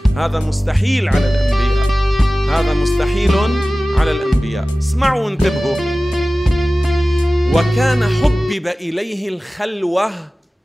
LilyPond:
<<
  \new Staff \with { instrumentName = "Lead electric guitar" } { \time 12/8 \key g \major \tempo 4. = 56 r4. d''8 g'8 g'8 g'8 f'4 g'4. | r4. d''8 f'8 f'8 f'8 f'4 fis'4. | }
  \new Staff \with { instrumentName = "Upright bass" } { \clef bass \time 12/8 \key g \major g,,4 g,8 g,,4. g,,4. d,4 a,,16 r16 | d,4 d8 d,4. d,4. a,,4 a,,16 r16 | }
  \new DrumStaff \with { instrumentName = "Drums" } \drummode { \time 12/8 <hh bd>8 hh8 hh8 <hh sn>8 hh8 hh8 <hh bd>8 hh8 hh8 <hh sn>8 hh8 <hh bd>8 | <hh bd>8 hh8 hh8 <hh sn>8 hh8 hh8 <hh bd>8 hh8 hh8 <hh sn>8 hh8 <hh bd>8 | }
>>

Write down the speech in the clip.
هذا مستحيل على الأنبياء. هذا مستحيل على الأنبياء. اسمعوا وانتبهوا. وكان حبب إليه الخلوة